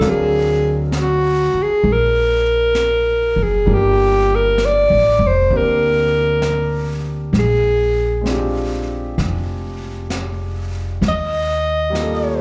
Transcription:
Already playing: A4
0.01 D2 F#3 C4 D4 A#4 F5, brush sweep, snare
0.09 G#4
0.92 brush sweep, snare, hi-hat pedal
1.01 F#4
1.54 muted upright bass stroke
1.62 G#4
1.83 A#1, brush sweep
1.92 A#4
2.75 brush sweep, snare, hi-hat pedal
3.36 F#1
3.43 G#4
3.66 G1 G3 A#3 D4 F4 A#4, brush sweep
3.73 G4
4.35 A#4
4.58 brush sweep, snare, hi-hat pedal
4.65 D5
4.90 A1
5.19 F1
5.27 C5
5.50 D2 A#3 C4 D4 G4, brush sweep
5.57 A#4
6.42 brush sweep, snare, hi-hat pedal
7.33 A#1, brush sweep, snare
7.39 G#4
8.21 G#3 C4
8.26 D4 F4, brush sweep, snare, hi-hat pedal
8.32 G4
9.18 F1, brush sweep, snare
10.10 brush sweep, snare, hi-hat pedal
11.01 D#2, brush sweep, snare
11.08 D#5
11.90 G3 A#3
11.95 F4, brush sweep, snare, hi-hat pedal
12.01 A4

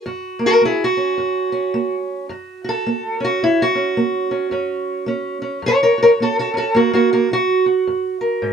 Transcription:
0.06 F#2 F#4
0.39 A#3
0.46 F#4 A#4
0.62 A#3 E4 G#4
0.84 F#4
0.97 C#4
1.18 F#2
1.52 C#4
1.74 A#3
2.29 F#2 F#4
2.64 F#4
2.69 A4
2.87 A#3
3.20 C#4
3.24 F#4
3.43 F#2 E4
3.62 F#4
3.75 C#4
3.97 A#3
4.31 C#4
4.51 F#2 C#4
5.06 A#3 C#4
5.42 C#4
5.62 F#2 A#4
5.68 C#5
5.83 A#4 C#5
5.98 F#4
6.03 A#4 C#5
6.20 A#3 F#4 A4
6.39 F#4 A4
6.54 C#4 F#4
6.58 A4
6.75 F#2 A#3 F#4
6.93 A#3 F#4
7.13 A#3 F#4
7.31 A#3 F#4
7.66 F#4
7.87 F#2
8.21 A#4
8.42 G#2

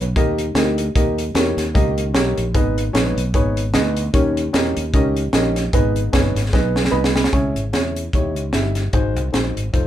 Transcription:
0.00 B1
0.16 D#2 D#3 A#3 D#4 G4 A#4 D#5, kick, closed hi-hat
0.38 closed hi-hat
0.55 D2 A#3 D#4 G4 A#4 D#5, snare, closed hi-hat
0.78 closed hi-hat
0.95 D#2 A#3 D#4 G4 A#4 D#5, kick, closed hi-hat
1.18 closed hi-hat
1.34 E2 A#3 D#4 G4 A#4 C#5, snare, closed hi-hat
1.57 D#2, snare, closed hi-hat
1.74 C#2 D#3 A#3 D#4 G4 A#4 D#5, kick, closed hi-hat
1.98 closed hi-hat
2.14 B1 A#3 D#4 G4 A#4 C#5, snare, closed hi-hat
2.38 A#1, closed hi-hat
2.54 G#1 G#2 B3 D#4 G#4 B4 D#5, kick, closed hi-hat
2.78 closed hi-hat
2.93 A#1 B3 D#4 G#4 B4 C#5, snare, closed hi-hat
3.16 B1, closed hi-hat
3.34 G#1 B3 D#4 G#4 B4 C#5, kick, closed hi-hat
3.57 closed hi-hat
3.74 D2 B3 D#4 G#4 B4 D#5, snare, closed hi-hat
3.97 closed hi-hat
4.13 D#2 D#3 C#4 D#4 G4 A#4 C#5, kick, closed hi-hat
4.37 closed hi-hat
4.53 E2 C#4 D#4 G4 A#4 D#5, snare, closed hi-hat
4.77 D#2, closed hi-hat
4.93 C#2 C#4 D#4 G4 A#4 D#5, kick, closed hi-hat
5.17 closed hi-hat
5.33 A#1 C#4 D#4 G4 A#4 D#5, snare, closed hi-hat
5.56 snare, closed hi-hat
5.73 G#1 G#2 B3 D#4 G#4 B4 D#5, kick, closed hi-hat
5.96 closed hi-hat
6.12 G1 B3 D#4 G#4 B4 C#5, kick, snare, closed hi-hat
6.35 G#1, snare, closed hi-hat
6.53 B1 B3 D#4 G#4 B4 D#5, kick, snare
6.76 snare
6.85 snare
6.91 C2 B3 D#4 G#4 B4 D#5 B5
7.04 snare
7.16 snare
7.24 snare
7.32 C#2 C#3 C#4 E4 G#4 C#5, kick, closed hi-hat
7.56 G#1, closed hi-hat
7.73 E2 C#4 E4 G#4 C#5, snare, closed hi-hat
7.96 closed hi-hat
8.13 D#2 D#3 D#4 E4 G4 C#5, kick, closed hi-hat
8.36 C#2, closed hi-hat
8.53 G1 D#4 E4 G4 E5, snare, closed hi-hat
8.75 snare, closed hi-hat
8.93 G#1 G#2 D#4 F#4 G#4 C5, kick, closed hi-hat
9.16 C2, closed hi-hat
9.32 A#1 D#4 F#4 G#4 C5, snare, closed hi-hat
9.57 G#1, closed hi-hat
9.73 F1 D#4 F4 A4 C5, kick, closed hi-hat

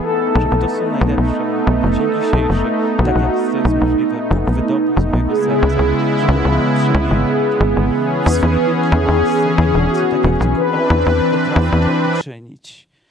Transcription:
Already playing: B3
0.02 A3 D#4 A4
0.35 B1
0.52 B1
1.01 B1
1.18 B1
1.67 B1
1.83 F#1
2.00 A4
2.33 B1
2.49 F#1
2.99 B1 F#4
3.15 B1
3.65 B1 D#4
3.81 B1
4.31 F#1
4.47 B1
4.64 D#4
4.97 F#1
5.13 B1
5.29 C#3 G#3 B3 E4 G#4
5.63 C#2
5.79 C#2
6.28 C#2
6.45 C#2
6.94 C#2
7.11 G#1
7.27 G#4
7.60 G#1
7.77 G#1
7.93 E3 C#4 G#4
8.26 E2 B4
8.43 E2
8.92 E2 G#4
9.08 E2
9.58 E2
9.75 E1
9.91 F#4
10.24 E1
10.40 B1
10.57 E3 C4 D4 B4
10.90 E2
11.06 E2
11.56 E2
11.72 E2

